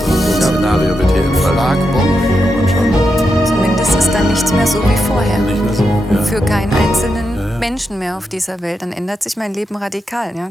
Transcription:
0.00 1.04 D#1 medium
0.00 0.99 F#3 medium
0.00 0.99 D#4 medium
0.00 0.99 D#5 medium
0.07 0.27 D#2 loud
0.07 0.16 D#2 medium
0.07 0.26 D#3 loud
0.07 0.69 F#3 medium
0.07 0.37 F#4 medium
0.07 1.03 D#5 medium
0.07 0.70 F#6 loud
0.07 taiko medium
0.39 0.48 D#2 medium
0.39 0.59 D#2 medium
0.39 0.58 D#4 medium
0.39 0.48 F#4 medium
0.71 0.79 D#2 medium
0.71 0.90 D#2 medium
0.71 1.02 F#3 medium
0.71 0.90 F#3 medium
0.71 0.80 F#4 medium
0.71 1.02 F#6 loud
0.71 taiko low medium
1.02 4.85 F#1 medium
1.02 1.11 F#1 medium
1.02 1.22 F#2 loud
1.02 1.96 C#3 loud
1.02 1.21 F#3 medium
1.02 4.80 A#3 medium
1.02 2.89 C#4 medium
1.02 1.33 A#4 medium
1.02 1.34 C#5 medium
1.02 2.94 C#5 medium
1.02 1.96 C#6 loud
1.02 taiko loud
1.34 1.42 F#1 medium
1.34 1.54 F#2 medium
1.34 1.53 F#4 medium
1.34 1.43 A#4 medium
1.34 1.66 A#4 medium
1.34 taiko low medium
1.66 1.85 F#3 medium
1.66 2.93 C#5 medium
1.97 2.06 F#1 loud
1.97 2.17 F#2 loud
1.97 2.16 F#3 loud
1.97 2.60 A#3 loud
1.97 2.28 A#4 loud
1.97 2.60 A#6 loud
1.97 taiko medium
2.29 2.38 F#1 medium
2.29 2.49 F#2 medium
2.29 2.48 F#4 medium
2.29 2.39 A#4 medium
2.61 2.70 F#1 medium
2.61 2.81 F#2 medium
2.61 2.92 A#3 loud
2.61 2.80 A#3 medium
2.61 2.70 A#4 medium
2.61 2.93 A#6 loud
2.61 taiko low medium
2.93 3.02 F#1 loud
2.93 3.13 F#2 loud
2.93 3.89 A#2 loud
2.93 3.12 D#3 loud
2.93 6.39 D#4 medium
2.93 3.23 A#4 loud
2.93 6.50 D#5 medium
2.93 3.87 D#5 loud
2.93 3.87 A#5 loud
2.93 taiko loud
3.25 3.34 F#1 medium
3.25 3.44 F#2 medium
3.25 3.44 D#4 medium
3.25 3.34 A#4 medium
3.25 taiko low medium
3.57 3.76 F#3 medium
3.88 3.97 F#1 loud
3.88 4.08 F#2 loud
3.88 4.07 D#3 loud
3.88 4.52 F#3 loud
3.88 4.84 A#4 loud
3.88 4.18 A#4 medium
3.88 4.52 F#6 loud
3.88 taiko medium
4.20 4.30 F#1 medium
4.20 4.39 F#2 medium
4.20 4.39 D#4 medium
4.20 4.28 A#4 medium
4.52 4.61 F#1 medium
4.52 4.71 F#2 medium
4.52 4.84 C#3 loud
4.52 4.71 F#3 medium
4.52 4.60 A#4 medium
4.52 4.83 C#6 loud
4.52 taiko low medium
4.83 6.73 G#1 medium
4.83 4.92 G#1 medium
4.83 5.03 G#2 loud
4.83 5.77 B2 medium
4.83 5.02 G#3 loud
4.83 6.40 G#3 medium
4.83 5.13 G#4 medium
4.83 6.27 B4 medium
4.83 5.79 B5 medium
4.83 taiko loud
5.15 5.24 G#1 medium
5.15 5.35 G#2 medium
5.15 5.34 G#4 medium
5.15 5.24 G#4 medium
5.15 taiko low medium
5.47 5.66 G#3 medium
5.79 5.88 G#1 medium
5.79 5.98 G#2 loud
5.79 5.98 G#3 loud
5.79 6.09 G#4 medium
5.79 taiko mid medium
6.10 6.19 G#1 medium
6.10 6.29 G#2 medium
6.10 6.29 G#4 medium
6.10 6.19 G#4 medium
6.10 taiko high medium
6.42 6.51 G#1 medium
6.42 6.61 G#2 medium
6.42 6.61 B3 medium
6.42 6.51 G#4 medium
6.42 taiko low loud
6.73 7.10 D#1 loud
6.73 7.10 D#2 loud
6.73 7.10 D#3 medium
6.73 7.02 F#3 medium
6.73 7.10 A#3 medium
6.73 7.02 D#4 medium
6.73 7.10 F#4 medium
6.73 7.10 A#4 medium
6.73 7.10 A#5 medium
6.73 7.09 D#6 loud
6.73 taiko low medium
6.73 sub drop medium

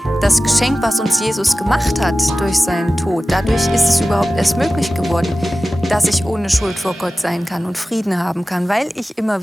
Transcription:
0.00 0.20 C4 medium
0.00 0.20 E4 medium
0.00 0.21 F4 medium
0.00 0.22 A4 medium
0.00 0.32 C6 loud
0.00 0.43 A6 medium
0.05 0.22 G#1 medium
0.05 0.16 A3 soft
0.05 0.16 C4 medium
0.05 0.16 F4 medium
0.05 0.16 A4 medium
0.05 high conga medium
0.23 0.77 G1 loud
0.23 1.82 A#3 medium
0.23 1.83 D4 medium
0.23 1.84 F4 medium
0.23 2.05 D6 medium
0.23 muted clean electric guitar stroke soft
0.23 kick loud
0.23 closed hi-hat medium
0.23 muted conga soft
0.23 low conga medium
0.27 1.85 A3 medium
0.27 0.46 A#5 loud
0.46 0.60 A#3 medium
0.46 0.60 D4 medium
0.46 0.60 F4 medium
0.46 0.59 A#4 medium
0.46 muted conga soft
0.51 2.28 F6 medium
0.65 muted clean electric guitar stroke soft
0.65 closed hi-hat medium
0.70 1.09 G5 medium
0.75 2.50 G6 medium
0.86 muted fingered electric bass stroke soft
0.86 muted clean electric guitar stroke soft
1.06 1.20 A#3 medium
1.06 1.20 D4 medium
1.06 1.20 F4 medium
1.06 1.21 A#4 medium
1.06 snare loud
1.06 closed hi-hat medium
1.06 muted conga soft
1.10 1.27 A5 medium
1.27 muted conga soft
1.27 high conga medium
1.46 3.06 G#5 medium
1.46 muted fingered electric bass stroke soft
1.46 muted clean electric guitar stroke soft
1.46 closed hi-hat medium
1.46 low conga medium
1.66 1.84 A#1 medium
1.66 1.78 A#3 soft
1.66 1.78 D4 soft
1.66 1.78 F4 soft
1.66 1.77 A#4 medium
1.66 low conga medium
1.85 2.57 C2 loud
1.85 3.45 A#3 medium
1.85 3.45 D#4 medium
1.85 3.46 E4 medium
1.85 3.46 G#4 medium
1.85 muted clean electric guitar stroke soft
1.85 kick medium
1.85 closed hi-hat medium
1.85 muted conga soft
2.08 muted clean electric guitar stroke soft
2.08 muted conga soft
2.28 2.41 E3 medium
2.28 2.42 A#3 medium
2.28 2.42 D#4 medium
2.28 2.42 G#4 medium
2.28 closed hi-hat medium
2.28 high conga medium
2.48 muted clean electric guitar stroke soft
2.48 closed hi-hat soft
2.68 2.82 E3 medium
2.68 2.82 A#3 medium
2.68 2.82 D#4 medium
2.68 2.83 G#4 medium
2.68 muted fingered electric bass stroke soft
2.68 muted conga soft
2.88 3.06 E2 medium
2.88 muted conga soft
2.88 high conga medium
3.09 muted clean electric guitar stroke soft
3.28 3.46 F#1 medium
3.28 3.40 E3 soft
3.28 3.40 A#3 medium
3.28 3.40 D#4 medium
3.28 3.39 G#4 medium
3.28 snare medium
3.28 high conga medium
3.44 6.98 G3 medium
3.44 6.63 A3 medium
3.44 6.64 C4 medium
3.44 crash loud
3.49 6.65 F1 medium
3.49 6.65 E3 medium
3.49 7.00 C4 medium
3.49 7.02 E4 medium
3.49 6.67 G4 medium
3.49 6.65 F5 medium
3.49 6.65 C6 medium
3.49 kick loud
3.49 high conga medium
3.53 7.03 A4 medium
3.89 floor tom soft
4.00 snare soft
4.10 floor tom soft
4.21 snare medium
4.30 floor tom medium
4.41 snare medium
4.51 floor tom medium
4.62 snare medium
4.71 floor tom medium
4.82 snare medium
4.91 floor tom medium
5.03 snare medium
5.11 floor tom medium
5.23 snare medium
5.32 floor tom medium
5.43 snare medium
5.52 floor tom medium
5.63 snare medium
5.72 floor tom medium
5.83 snare medium
5.93 floor tom medium
6.04 snare medium
6.13 floor tom medium
6.54 kick loud
6.54 crash loud

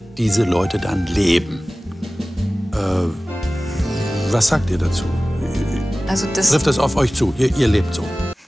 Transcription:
0.00 0.24 A#1 medium
0.00 0.12 G3 medium
0.00 0.12 A#3 medium
0.00 0.12 F4 medium
0.00 0.12 A4 medium
0.26 0.77 D2 medium
0.26 0.64 G3 medium
0.26 0.64 A#3 medium
0.26 0.65 F4 medium
0.26 0.65 A4 medium
0.26 0.61 F5 medium
0.26 kick soft
0.26 hi-hat pedal soft
0.26 ride medium
0.64 1.28 G5 loud
0.78 1.30 C2 medium
0.78 1.17 C3 medium
0.78 1.17 D#3 soft
0.78 1.18 A#3 medium
0.78 1.18 D4 medium
0.78 kick soft
0.78 snare soft
0.78 ride medium
1.15 kick medium
1.31 1.65 D#2 medium
1.31 1.70 C3 medium
1.31 1.70 D#3 medium
1.31 1.70 A#3 medium
1.31 1.70 D4 medium
1.31 kick soft
1.31 hi-hat pedal medium
1.31 ride medium
1.68 muted upright bass stroke soft
1.68 snare medium
1.84 2.36 F2 medium
1.84 2.23 F3 medium
1.84 2.23 A3 medium
1.84 2.24 D#4 medium
1.84 2.24 G4 medium
2.02 snare medium
2.19 snare medium
2.36 2.72 G2 medium
2.36 2.76 F3 medium
2.36 2.76 A3 medium
2.36 2.76 D#4 medium
2.36 2.76 G4 medium
2.36 snare medium
2.36 hi-hat pedal medium
2.73 muted upright bass stroke soft
2.73 kick medium
2.73 crash medium
2.90 3.42 F2 medium
2.90 3.29 F3 medium
2.90 3.29 A3 medium
2.90 3.30 D4 medium
2.90 3.30 G4 medium
2.90 kick soft
3.27 3.76 C4 medium
3.27 3.76 D4 medium
3.27 3.77 D4 medium
3.27 3.76 F4 medium
3.27 3.77 A4 medium
3.27 3.77 C5 medium
3.27 3.77 F5 loud
3.43 3.94 D2 loud
3.43 3.82 F3 medium
3.43 3.82 A3 medium
3.43 3.82 D4 medium
3.43 3.83 G4 medium
3.43 kick soft
3.43 hi-hat pedal medium
3.43 ride medium
3.79 4.45 C3 loud
3.79 4.45 D3 loud
3.79 4.45 A3 loud
3.79 4.46 G4 loud
3.79 4.46 C5 loud
3.79 4.46 D5 loud
3.79 4.46 A5 loud
3.79 kick loud
3.79 crash medium
3.96 4.47 G1 medium
3.96 4.35 F3 soft
3.96 4.35 A3 soft
3.96 4.35 D4 medium
3.96 4.36 G4 medium
4.48 5.00 F1 loud
4.48 4.88 F3 medium
4.48 4.88 A3 medium
4.48 4.88 D4 medium
4.48 4.88 G4 medium
4.48 kick soft
4.48 hi-hat pedal medium
4.48 ride medium
4.66 snare soft
4.83 5.34 D3 medium
4.83 5.35 G3 medium
4.83 5.36 A#3 medium
4.83 5.35 C4 medium
4.83 5.36 E4 medium
4.83 5.35 G4 medium
4.83 5.36 C5 medium
4.83 snare medium
4.83 ride medium
5.02 5.53 E1 loud
5.02 5.41 E3 medium
5.02 5.41 A#3 medium
5.02 5.42 D4 medium
5.02 5.42 G4 medium
5.02 kick soft
5.02 ride medium
5.38 5.91 G3 medium
5.38 5.91 A#3 medium
5.38 5.92 A#3 loud
5.38 5.91 D4 medium
5.38 5.92 E4 medium
5.38 5.93 G4 medium
5.38 5.93 D5 loud
5.54 6.06 G1 loud
5.54 5.93 E3 medium
5.54 5.94 A#3 medium
5.54 5.94 D4 medium
5.54 5.94 G4 medium
5.54 kick soft
5.54 hi-hat pedal medium
5.54 ride medium
5.91 6.94 G3 loud
5.91 6.94 C#4 loud
5.91 6.95 C#4 loud
5.91 6.94 E4 loud
5.91 6.95 G4 loud
5.91 6.95 A4 loud
5.91 6.94 E5 loud
5.91 snare medium
6.07 6.59 A1 loud
6.07 6.47 A2 soft
6.07 6.47 G3 medium
6.07 6.48 C#4 medium
6.07 kick soft
6.07 ride medium
6.12 6.48 E4 medium
6.44 snare medium
6.60 7.12 C#2 loud
6.60 6.99 A2 medium
6.60 7.00 G3 medium
6.60 7.00 C#4 medium
6.60 7.00 E4 medium
6.60 kick soft
6.60 hi-hat pedal medium
6.60 ride medium
6.97 kick medium
6.97 ride medium
7.13 7.31 D2 loud
7.13 7.53 D3 medium
7.13 7.53 G3 medium
7.13 7.54 C4 medium
7.13 kick soft
7.13 ride medium
7.17 7.54 F4 medium
7.31 7.48 C2 medium
7.48 7.65 A1 medium
7.48 8.00 A3 medium
7.48 8.00 C4 medium
7.48 8.00 F4 medium
7.48 8.01 A4 medium
7.48 8.00 E5 medium
7.48 kick medium
7.48 crash medium
7.52 8.01 F5 medium
7.66 8.18 E2 loud
7.66 8.06 D3 medium
7.66 8.06 G3 medium
7.66 8.06 C4 medium
7.66 8.06 F4 medium
7.66 hi-hat pedal medium
7.84 snare soft
8.01 8.33 C3 loud
8.01 8.33 F3 loud
8.01 8.33 A3 loud
8.01 snare medium
8.05 8.33 F4 loud
8.05 8.33 C5 loud
8.05 8.33 E5 loud
8.05 8.33 A5 loud
8.19 8.33 F2 loud
8.19 8.33 D3 soft
8.19 8.33 G3 medium
8.19 8.33 C4 medium
8.19 8.33 F4 medium
8.19 kick soft
8.19 ride medium

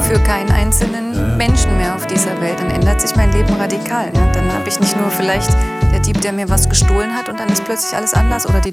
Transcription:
0.00 0.13 F#1 medium
0.00 1.02 D3 loud
0.00 1.02 E3 loud
0.00 1.02 A3 loud
0.00 1.02 B3 loud
0.00 1.02 E4 loud
0.00 0.78 A4 medium
0.15 kick medium
0.15 closed hi-hat medium
0.48 0.77 E1 loud
0.48 kick medium
0.48 closed hi-hat medium
0.48 shaker medium
0.81 snare loud
0.81 closed hi-hat medium
1.13 1.44 D#1 medium
1.13 1.46 D3 medium
1.13 1.46 E3 medium
1.13 1.46 A3 medium
1.13 1.46 B3 medium
1.13 1.46 E4 medium
1.13 shaker medium
1.48 1.77 E1 loud
1.48 1.96 D3 loud
1.48 1.96 E3 medium
1.48 1.96 A3 medium
1.48 1.96 B3 medium
1.48 1.96 E4 loud
1.48 1.97 F#4 loud
1.48 kick loud
1.48 closed hi-hat medium
1.83 closed hi-hat medium
1.83 shaker medium
2.00 3.21 D3 loud
2.00 3.22 E3 loud
2.00 3.22 A3 medium
2.00 3.22 B3 medium
2.00 3.22 E4 loud
2.00 2.46 E4 medium
2.16 snare loud
2.16 closed hi-hat medium
2.48 2.78 F#4 medium
2.48 shaker soft
2.67 2.80 E1 medium
2.82 3.13 F#4 medium
2.82 kick medium
2.82 closed hi-hat medium
3.14 3.44 F#1 loud
3.14 3.46 E4 loud
3.14 kick medium
3.14 closed hi-hat medium
3.14 shaker medium
3.33 4.09 D3 loud
3.33 4.09 E3 loud
3.33 4.09 A3 loud
3.33 4.09 B3 loud
3.33 4.10 E4 loud
3.48 snare loud
3.48 closed hi-hat medium
3.67 snare soft
3.80 shaker medium
4.14 4.43 F#1 loud
4.14 4.62 E3 loud
4.14 4.62 F#3 loud
4.14 4.62 A3 medium
4.14 4.62 C#4 medium
4.14 4.63 F#4 loud
4.14 4.79 C#5 loud
4.14 kick loud
4.14 closed hi-hat loud
4.50 closed hi-hat medium
4.50 shaker medium
4.66 6.35 E3 loud
4.66 6.35 F#3 loud
4.66 6.35 A3 loud
4.66 6.35 C#4 loud
4.66 6.35 F#4 loud
4.81 5.30 A4 medium
4.81 snare loud
4.81 closed hi-hat medium
5.14 shaker medium
5.34 5.46 A1 medium
5.34 6.12 A4 medium
5.48 kick loud
5.48 closed hi-hat medium
5.81 6.10 F#1 medium
5.81 kick medium
5.81 closed hi-hat medium
5.81 shaker medium
6.14 snare loud
6.14 closed hi-hat medium
6.47 6.77 F1 loud
6.47 6.79 E3 medium
6.47 6.79 F#3 medium
6.47 6.79 A3 medium
6.47 6.79 C#4 medium
6.47 6.80 F#4 medium
6.47 shaker medium
6.82 7.31 F#4 loud
6.82 kick loud
6.82 closed hi-hat medium
7.17 closed hi-hat medium
7.17 shaker medium
7.33 7.79 E4 medium
7.49 snare loud
7.49 closed hi-hat medium
7.81 8.12 F#4 medium
7.81 shaker soft
8.15 8.45 F#4 loud
8.15 kick medium
8.15 closed hi-hat medium
8.47 8.65 E4 medium
8.47 kick medium
8.47 closed hi-hat medium
8.47 shaker medium

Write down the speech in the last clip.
Für keinen einzelnen ja, ja. Menschen mehr auf dieser Welt. Dann ändert sich mein Leben radikal. Ja? Dann habe ich nicht nur vielleicht der Dieb, der mir was gestohlen hat und dann ist plötzlich alles anders oder die